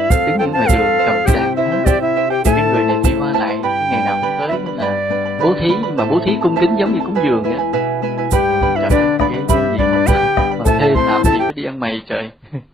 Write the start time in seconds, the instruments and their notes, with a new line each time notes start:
Already playing: quena E4 E5, charango B4 D5 B5
0.10 nylon-string guitar F2, quena A4 F5, charango A4 C5 F5, bombo low, shaker
0.39 quena A4 G5, charango A4 C5 F5
0.52 quena C5 A5, charango C5 F5
0.68 quena A4 F5, charango A4 C5 F5, bombo low, shaker
0.99 charango A4 C5 F5
1.13 charango C5 F5
1.25 nylon-string guitar C3, charango E4 G4 C5 E5 G5, quena G4 G5, bombo low, shaker
1.56 quena E4 E5, charango E4 C5 E5 G5
1.72 charango E4 C5 G5
1.84 charango E4 G4 C5 E5 G5, quena G4 D5, bombo low, shaker
2.00 quena E4 E5
2.16 charango E4 C5 E5 G5
2.29 charango E4 C5 G5, quena G4 G5
2.44 nylon-string guitar A2, charango E4 A4 C5 E5 A5, quena A4 A5, bombo low, shaker
2.74 charango E4 C5 E5 A5
2.89 charango E4 C5 A5
3.04 charango E4 A4 C5 E5 A5, bombo low, shaker
3.33 charango E4 C5 E5 A5
3.48 charango E4 C5 A5
3.63 nylon-string guitar G2, charango G4 B4 D5 G5 B5, quena G5
3.91 nylon-string guitar G3 B3 D4, charango B4 D5 G5 B5
4.07 charango B4 D5 B5
4.21 nylon-string guitar D3, charango G4 B4 D5 G5 B5
4.49 nylon-string guitar G3 B3 D4, charango B4 D5 G5, quena E5
4.53 charango B5
4.66 charango B4 D5 B5
4.78 nylon-string guitar G2, charango G4 D5 G5, quena E5
4.82 charango B4 B5, quena D5
5.09 nylon-string guitar G3 B3 D4, charango B4 D5 G5 B5
5.25 charango B4 D5 B5
5.39 nylon-string guitar D3, charango G4 B4 D5 G5 B5
5.68 nylon-string guitar G3 B3 D4, charango B4 D5 G5 B5
5.83 charango B4 D5 B5
5.97 nylon-string guitar A2, charango E4 A4 C5 E5 A5
6.26 nylon-string guitar A3 C4 E4, charango E4 A4 E5 A5
6.41 charango E4 A4 A5
6.56 nylon-string guitar E2, charango E4 A4 C5 E5 A5
6.85 nylon-string guitar A3 C4 E4, charango E4 A4 E5 A5
7.00 charango E4 A4 A5
7.15 nylon-string guitar E2, charango E4 G#4 B4 E5 G#5
7.44 nylon-string guitar G#3 B3 E4, charango E4 B4 E5 G#5
7.58 charango E4 B4 G#5
7.73 nylon-string guitar B2, charango E4 G#4 B4 E5 G#5
8.02 nylon-string guitar G#3 B3 E4, charango E4 B4 E5 G#5
8.18 charango E4 B4 G#5
8.31 nylon-string guitar G2, charango G4 B4 D5 G5 B5, quena G4 G5, bombo low, shaker
8.61 nylon-string guitar G3 B3 D4, charango B4 D5 G5 B5, bombo low
8.76 quena E4 E5, charango B4 D5 B5
8.90 nylon-string guitar D3, quena D4 D5, charango G4 B4 D5 G5 B5, bombo low, shaker
9.19 nylon-string guitar G3 B3 D4, quena D4 D5, charango B4 D5 G5 B5, bombo rim, bombo low
9.34 charango B4 D5 B5
9.48 nylon-string guitar G2, quena G4 E5, charango G4 B4 D5 G5 B5, bombo low, shaker
9.78 nylon-string guitar G3 B3 D4, quena D4 D5, charango B4 D5 G5 B5, bombo low
9.93 charango B4 D5 B5
10.07 nylon-string guitar D3, quena G4 G5, charango G4 B4 D5 G5 B5, bombo low, shaker
10.36 nylon-string guitar G3 B3 D4, charango B4 D5 G5 B5, bombo rim, bombo low
10.51 charango B4 D5 B5
10.64 nylon-string guitar A2, charango E4 A4 C5 E5 A5, quena A4 A5, bombo low, shaker
10.80 quena A4 A5
10.94 nylon-string guitar A3 C4 E4, charango E4 A4 E5 A5, quena C5 C6, bombo low
11.10 charango E4 A4 A5
11.24 nylon-string guitar E2, charango E4 A4 C5 E5 A5, quena A4 A5, bombo low, shaker
11.39 quena G4 G5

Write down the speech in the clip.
đứng giữa ngoài đường cầm cái đàn hát. Thì cái người này đi qua lại, cái ngày nào cũng tới, như là bố thí. Nhưng mà bố thí cung kính giống như cúng dường vậy đó thì ngồi nói trời ơi thì gây nhân gì mà mà, mà thê thảm gì phải đi ăn mày trời.